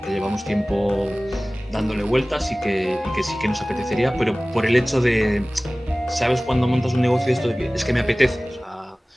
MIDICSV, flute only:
0, 0, Header, 1, 2, 480
1, 0, Start_track
1, 0, Tempo, 431965
1, 43, Time_signature, 4, 2, 24, 8
1, 9596, End_track
2, 0, Start_track
2, 0, Title_t, "Flute"
2, 0, Program_c, 0, 73
2, 53, Note_on_c, 0, 79, 94
2, 495, Note_off_c, 0, 79, 0
2, 536, Note_on_c, 0, 75, 72
2, 777, Note_on_c, 0, 73, 68
2, 794, Note_off_c, 0, 75, 0
2, 998, Note_off_c, 0, 73, 0
2, 1005, Note_on_c, 0, 75, 73
2, 1679, Note_off_c, 0, 75, 0
2, 2676, Note_on_c, 0, 77, 79
2, 3125, Note_off_c, 0, 77, 0
2, 3176, Note_on_c, 0, 80, 94
2, 3395, Note_on_c, 0, 84, 107
2, 3412, Note_off_c, 0, 80, 0
2, 3622, Note_off_c, 0, 84, 0
2, 3629, Note_on_c, 0, 82, 94
2, 3868, Note_on_c, 0, 80, 92
2, 3885, Note_off_c, 0, 82, 0
2, 4358, Note_on_c, 0, 78, 87
2, 4374, Note_off_c, 0, 80, 0
2, 4839, Note_off_c, 0, 78, 0
2, 4847, Note_on_c, 0, 76, 69
2, 5519, Note_off_c, 0, 76, 0
2, 6552, Note_on_c, 0, 77, 89
2, 7692, Note_off_c, 0, 77, 0
2, 7751, Note_on_c, 0, 77, 102
2, 8211, Note_on_c, 0, 74, 86
2, 8227, Note_off_c, 0, 77, 0
2, 8446, Note_off_c, 0, 74, 0
2, 8451, Note_on_c, 0, 73, 71
2, 8689, Note_on_c, 0, 75, 75
2, 8706, Note_off_c, 0, 73, 0
2, 9406, Note_off_c, 0, 75, 0
2, 9596, End_track
0, 0, End_of_file